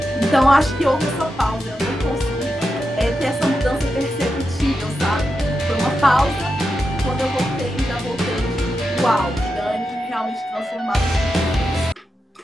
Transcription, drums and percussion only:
0.02 ride
0.22 snare, ride
0.42 kick, ride
0.61 kick, ride
0.81 ride
1.00 snare, ride
1.20 ride
1.40 kick, ride
1.60 ride
1.80 snare, ride
2.00 kick, ride
2.21 kick, ride
2.41 ride
2.61 snare, ride
2.82 ride
3.01 kick, ride
3.21 ride
3.42 snare, ride
3.61 kick, snare, ride
3.81 kick, ride
4.01 ride
4.20 snare, ride
4.40 ride
4.60 kick, ride
4.80 ride
5.00 snare, ride
5.19 kick, ride
5.40 kick, ride
5.60 ride
5.79 snare, ride
5.99 ride
6.19 kick, ride
6.40 ride
6.60 snare, ride
6.79 kick, snare, ride
6.99 kick, ride
7.19 ride
7.39 snare, ride
7.59 ride
7.79 kick, ride
7.99 ride
8.18 snare, ride
8.38 kick, ride
8.49 snare
8.58 kick, ride
8.78 ride
8.98 snare, ride
9.17 ride
9.37 kick, crash
10.94 kick, crash
11.15 kick
11.34 snare, open hi-hat
11.54 kick
11.74 open hi-hat

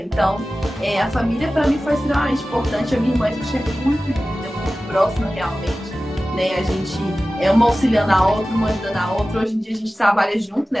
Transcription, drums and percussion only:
0.12 kick, closed hi-hat
0.38 open hi-hat, muted conga
0.63 kick, snare, clap, closed hi-hat, high conga
0.88 open hi-hat, low conga
1.13 kick, closed hi-hat, muted conga
1.38 open hi-hat, muted conga
1.63 kick, snare, clap, closed hi-hat, high conga
1.77 high conga
1.89 open hi-hat
2.14 kick, closed hi-hat
2.40 open hi-hat, muted conga
2.65 kick, snare, clap, closed hi-hat, high conga
2.91 open hi-hat, low conga
3.15 kick, closed hi-hat, muted conga
3.41 open hi-hat, muted conga
3.66 kick, snare, clap, closed hi-hat, high conga
3.78 high conga
3.91 open hi-hat
4.16 kick, closed hi-hat
4.41 open hi-hat, muted conga
4.66 kick, snare, clap, closed hi-hat, high conga
4.92 open hi-hat, low conga
5.16 kick, closed hi-hat, muted conga
5.42 open hi-hat, muted conga
5.67 kick, snare, clap, closed hi-hat, high conga
5.81 high conga
5.92 open hi-hat
6.17 kick, closed hi-hat
6.44 open hi-hat, muted conga
6.67 kick, snare, clap, closed hi-hat, high conga
6.93 open hi-hat, low conga
7.18 kick, closed hi-hat, muted conga
7.44 open hi-hat, muted conga
7.68 kick, snare, clap, closed hi-hat, high conga
7.81 high conga
7.94 open hi-hat
8.07 high conga
8.19 kick, closed hi-hat
8.44 open hi-hat, muted conga
8.68 kick, snare, clap, closed hi-hat, high conga
8.94 open hi-hat, low conga
9.18 kick, closed hi-hat, muted conga

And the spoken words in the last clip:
Então, é, a família para mim foi extremamente importante. A minha irmã, a gente é muito unida, muito próxima realmente. Né? A gente é uma auxiliando a outra, uma ajudando a outra. Hoje em dia a gente trabalha junto, né?